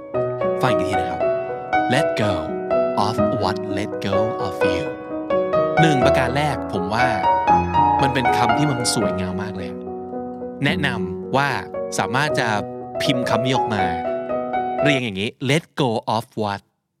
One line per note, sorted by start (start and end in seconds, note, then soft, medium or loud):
0.00 0.11 B2 soft
0.00 0.18 D#3 soft
0.00 0.16 D#4 soft
0.00 0.18 B4 soft
0.00 0.15 C#5 medium
0.14 3.16 B2 medium
0.14 0.42 D#5 medium
0.41 0.86 F#3 medium
0.41 0.68 C#5 medium
0.68 1.12 D#4 medium
0.68 0.95 D#5 medium
0.93 1.38 B4 medium
0.93 1.21 F#5 medium
1.20 1.64 F#4 medium
1.20 1.73 E5 medium
1.49 1.90 B4 soft
1.73 2.15 D#4 medium
1.73 1.99 F#5 loud
1.97 2.39 B4 medium
1.97 2.23 E5 medium
2.22 2.64 D#4 soft
2.22 2.72 D#5 medium
2.49 2.88 F#3 medium
2.71 3.12 B3 medium
2.71 3.20 E5 loud
2.98 3.22 F#3 soft
3.18 5.97 G#2 medium
3.18 4.14 D#5 loud
3.44 3.82 F#3 medium
3.69 4.06 D#4 medium
3.92 4.29 B4 medium
4.12 4.53 F#4 medium
4.12 4.61 C#5 loud
4.40 4.60 B4 medium
4.61 5.00 D#4 medium
4.61 4.85 B4 loud
4.86 5.23 B4 medium
5.10 5.47 D#4 medium
5.30 5.70 F#3 medium
5.30 5.55 C#5 loud
5.53 5.94 D#3 medium
5.53 5.78 D#5 loud
5.77 6.04 F#3 medium
5.77 6.02 F#5 loud
6.01 7.46 E2 medium
6.01 7.00 E5 loud
6.28 6.66 E3 medium
6.52 6.91 C#4 medium
6.76 7.16 G#4 medium
6.99 7.42 E4 medium
6.99 7.25 F#5 loud
7.23 7.51 C#5 medium
7.23 7.50 A#5 loud
7.47 9.00 F2 medium
7.47 7.75 G#5 loud
7.74 8.17 D3 medium
7.74 8.01 A#5 loud
7.99 8.43 B3 soft
7.99 8.26 G#5 loud
8.25 8.68 G#4 medium
8.25 8.52 F#5 loud
8.49 8.94 D4 medium
8.49 9.03 F5 medium
8.78 9.05 B4 soft
9.02 10.64 F#2 medium
9.02 10.66 D#5 medium
9.32 9.76 F#3 soft
9.59 10.03 B3 soft
9.87 10.30 F#4 soft
10.13 10.56 B3 soft
10.41 10.68 B4 soft
10.68 12.24 F#2 medium
10.96 11.38 F#3 soft
11.23 11.65 A#3 soft
11.50 11.92 F#4 soft
11.74 12.18 A#3 soft
11.74 12.27 C#5 medium
12.04 12.29 A#4 soft
12.27 14.99 B2 medium
12.27 12.93 D#5 medium
12.57 12.96 B3 soft
12.81 13.21 F#4 soft
12.95 13.03 E5 medium
13.05 13.46 B3 soft
13.05 13.13 D#5 medium
13.13 13.22 C#5 medium
13.24 13.32 D#5 medium
13.29 13.72 B4 soft
13.29 13.55 E5 medium
13.55 13.97 F#4 soft
13.55 13.80 G#5 medium
13.79 14.21 B3 soft
13.79 14.05 F#5 medium
14.05 14.46 F#4 soft
14.05 14.30 E5 medium
14.29 14.71 B3 soft
14.29 14.55 D#5 medium
14.53 14.95 F#4 soft
14.53 14.79 F#5 medium
14.78 14.99 B3 soft
14.78 14.99 E5 medium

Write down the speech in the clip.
ฟังอีกทีนะครับ let go of what let go of you หนึ่งประการแรกผมว่ามันเป็นคำที่มันสวยงามมากเลยอะแนะนำว่าสามารถจะพิมพ์คำนี้ออกมา เรียงอย่างนี้ let go of what